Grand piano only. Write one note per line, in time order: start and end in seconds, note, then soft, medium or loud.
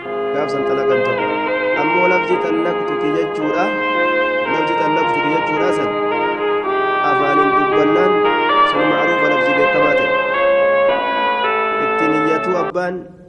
0.05 2.28 G#1 medium
0.34 0.79 G#3 soft
0.61 1.07 F4 soft
0.90 1.35 G#3 soft
1.18 1.64 D#4 soft
1.46 1.92 G#3 soft
1.73 2.19 F4 soft
2.03 2.48 G#3 soft
2.30 2.75 D#2 soft
2.58 3.03 G#3 soft
2.87 3.31 F4 soft
3.13 3.57 G#3 soft
3.40 3.84 D#4 medium
3.67 4.11 G#3 soft
3.95 4.38 F4 soft
4.21 4.49 G#3 soft
4.48 6.61 F2 soft
4.77 5.20 G#3 soft
5.03 5.47 F4 medium
5.31 5.74 G#3 medium
5.58 6.01 D#4 medium
5.85 6.28 G#3 soft
6.13 6.55 F4 soft
6.39 6.81 G#3 soft
6.66 7.08 C3 soft
6.93 7.35 G#3 soft
7.18 7.61 F4 soft
7.45 7.87 G#3 medium
7.72 8.14 D#4 medium
7.98 8.40 G#3 medium
8.24 8.66 F4 medium
8.50 8.76 G#3 soft
8.75 10.84 A#1 medium
9.02 9.44 G#3 soft
9.28 9.70 F4 soft
9.55 9.96 G#3 soft
9.81 10.23 C#4 soft
10.08 10.50 G#3 soft
10.34 10.78 F4 soft
10.61 10.88 G#3 soft
10.88 12.70 A1 medium
11.16 11.61 A3 soft
11.43 11.88 G4 soft
11.72 12.17 A3 soft
12.00 12.45 C#4 soft
12.28 12.70 A3 soft
12.57 12.70 G4 soft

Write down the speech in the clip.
gaafsan xalaaqan ta'u ammoo labzii xallaqtuki jechuudha labzii xallaqtuki jechuudha san afaaniin dubbannaan suni macruufa labzii beekamaa ta'e itti niyyatuu abbaan